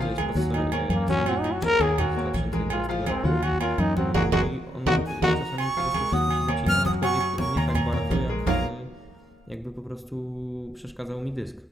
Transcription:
Already playing: A#1
0.00 F3 F4 F5, high conga
0.18 G#3 G#4 A#4, high conga, low agogo
0.35 D#2 F#3 F#4 F#5, high conga
0.54 D#4, high conga, low agogo
0.72 F#3 A#3 A#4 C#5, high conga, low agogo
0.89 F#2 A#3, high conga, low agogo
1.08 F#3 C#4 F#4 F#5, high conga
1.26 F#3 C4 F#4 F#5, high conga, low agogo
1.40 D#4
1.44 high conga, low agogo
1.52 F#4
1.62 A#3 A#4 C#5, high conga
1.80 D#2 A#3 G#4 A#4 C#5, high conga, low agogo
1.98 F#4, high conga, low conga, low agogo
2.16 A#3 A#4 C#5, high conga
2.34 A#1, high conga, low agogo
2.53 G#3 G#4 A#4, high conga
2.70 F4, high conga, low agogo
2.89 F3 G#3 F4 F5, high conga
3.06 G#3 C4 G#4 A#4, high conga, low agogo
3.24 D#2 F#3 F4 F#4 F#5, high conga
3.43 F#4, high conga, low agogo
3.60 A#3 F4 A#4 C#5, high conga, low agogo
3.78 F#2 D#4, high conga, low agogo
3.96 F#3 C4 F#4 F#5, high conga
4.14 F#1 F#4 G#4 A#4, high conga, high timbale
4.32 F#1 F#4 G#4 A#4, high conga, high timbale
4.86 D#2 D#4 F#4 A#4, high conga, high timbale
5.06 G#5
5.22 D#2 D#4 F#4 A#4 A#5, high conga, high timbale
5.58 C#6, high conga, low agogo
5.77 F3 F4 F5, high conga
5.94 G#3 G#4 A#4, high conga, low agogo
6.12 D#2 F#3 F#4 F#5 D#6
6.30 high conga, low agogo
6.48 A#3 A#4 C#5, high conga, low agogo
6.66 F#2 F6, high conga, low agogo
6.85 F#3 F#4 F#5 D#6, high conga
7.02 F#3 F#4 F#5 C#6, high conga, low agogo
7.20 high conga, low agogo
7.38 A#3 A#4 C#5 C#6, high conga
7.56 D#2 A#3 A#4 C#5 A#5, high conga, low agogo
7.68 C6
7.75 A#5, high conga, low conga, low agogo
7.93 A#3 A#4 C#5, high conga, low conga
8.10 A#1, high conga, low timbale, low agogo
8.29 G#3 G#4 A#4
8.46 A#1 A#3 F4 G#4 A#4 C#5 F5 A#5, low conga, low timbale

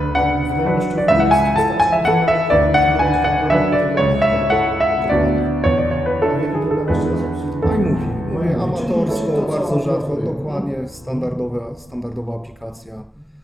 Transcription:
Already playing: D2 B4
0.15 D4 B4 F#5
0.65 F#3 D4 B4
0.98 D5
1.08 C#2 E5
1.20 F#5
1.31 G#5
1.56 E4 A4 A5
1.80 G#5
1.92 E5
2.05 E3 E4 A4 F#5
2.28 E5
2.50 D2 D5
2.74 F#5
2.99 D4 B4 G#5
3.24 F#5
3.50 F#3 D4 B4 E5
3.72 D5
3.97 C#2 C#5
4.22 E5
4.50 E4 A4 F#5
4.80 E5
5.09 D2 B3 D4 F#4 D5
5.64 E2 C#5
5.78 D5
5.91 C#5
6.06 B4
6.22 D4 E4 A4
6.55 G#4
6.71 A4
6.88 E2 G#3 D4 E4 B4
7.62 A1 E2 A4
9.08 E4 A4 C#5

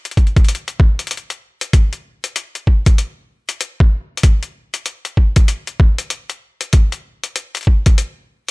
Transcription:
0.05 closed hi-hat
0.11 closed hi-hat
0.17 kick, closed hi-hat
0.27 closed hi-hat
0.36 kick, closed hi-hat
0.45 closed hi-hat
0.49 closed hi-hat
0.55 closed hi-hat
0.68 closed hi-hat
0.80 kick
0.99 closed hi-hat
1.07 closed hi-hat
1.11 closed hi-hat
1.17 closed hi-hat
1.30 closed hi-hat
1.61 closed hi-hat
1.73 kick, closed hi-hat
1.93 closed hi-hat
2.24 closed hi-hat
2.36 closed hi-hat
2.55 closed hi-hat
2.67 kick
2.86 kick, closed hi-hat
2.98 closed hi-hat
3.49 closed hi-hat
3.61 closed hi-hat
3.80 kick
4.17 closed hi-hat
4.23 kick, closed hi-hat
4.43 closed hi-hat
4.74 closed hi-hat
4.86 closed hi-hat
5.05 closed hi-hat
5.17 kick
5.36 kick, closed hi-hat
5.48 closed hi-hat
5.67 closed hi-hat
5.80 kick
5.98 closed hi-hat
6.10 closed hi-hat
6.30 closed hi-hat
6.61 closed hi-hat
6.73 kick, closed hi-hat
6.92 closed hi-hat
7.24 closed hi-hat
7.36 closed hi-hat
7.55 closed hi-hat
7.57 closed hi-hat
7.61 closed hi-hat
7.63 closed hi-hat
7.65 kick, closed hi-hat
7.86 kick, closed hi-hat
7.98 closed hi-hat

